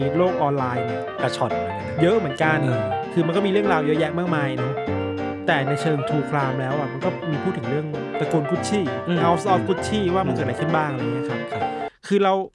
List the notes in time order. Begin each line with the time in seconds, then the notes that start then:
Already playing: F1 F3 C4 D#4 A4 F5
0.16 F4 D5
0.26 F3 C4 D#4 A4
0.57 G1 F3 C4 D#4 A4
0.77 A4 F5
0.88 A1 F3 C4 D#4 A4
1.07 G4 D#5
1.18 A#1 D3 F3 A#3 D4 F4 A4 D5
1.50 D3 F3 A#3 D4 A4 F5
1.70 C5 A5
1.79 F1 D3 F3 A#3 D4 A4
1.98 A4 F5
2.11 D3 F3 A#3 D4 A4
2.29 F4 D5
2.40 C2 C3 G3 A#3 E4 G4 C5
2.71 C3 G3 A#3 E4 G4 E5
2.91 A#4 G5
3.02 G1 C3 G3 A#3 E4 G4
3.23 F4 D5
3.33 C3 G3 A#3 E4 G4
3.54 E4 C5
3.63 F2 F3 C4 D#4 A4
3.94 F3 C4 D#4 F4 A4 D5
4.26 C2 F3 C4 D#4 A4 C5
4.57 F3 C4 D#4 A4 D#5
4.77 A4 F5
4.86 G2 D3 F3 A#3 D4 G4 A#4
5.17 D3 F3 A#3 D4 G4
5.47 D2 D3 F3 A#3 D4 G4
5.67 A4 F5
5.78 D3 F3 A#3 D4 G4
5.98 A#4 F5
6.08 A#1 C3 F3 A#3 C4 D4 F4 A#4
6.39 C3 F3 A#3 D4 F4 A#4 D5
6.70 A#1 C3 F3 A#3 D4 F4 A#4 D5
7.01 A1 C3 F3 A#3 D4 F4 A#4 C5
7.22 F4 D5
7.32 G1 D3 F3 A#3 D4 G4
7.63 D3 F3 A#3 D4 G4
7.92 D2 D3 F3 A#3 D4 F4 G4
8.14 A4 F5
8.24 D3 F3 A#3 D4 G4
8.44 G4 E5
8.54 G1 C3 G3 A#3 E4 G4
8.85 C3 G3 A#3 E4 G4 D5
9.11 A#3 C4 C5
9.16 A1 C3 G3 A#3 E4 G4 D5
9.46 G1 C3 G3 A#3 E4 G4 C5
9.68 F4 C5
9.76 F1 F3 G3 A3 C4 F4 G4 A4
10.07 F3 G3 C4 G4 A4
10.27 A3 C4 F4 G4
10.34 F3 C4 A#4
10.38 G1 G3 G4 A4
10.59 F4 D5
10.68 A1 F3 G3 C4 G4 A4
10.89 D#4 C5
10.98 A#1 D3 F3 A#3 D4 A4 A#4
11.29 D3 F3 A#3 D4 F4 A4 D5
11.51 A4 F5
11.60 A1 D3 F3 A#3 D4 F4 A4 A#4 G5
11.81 A4 F5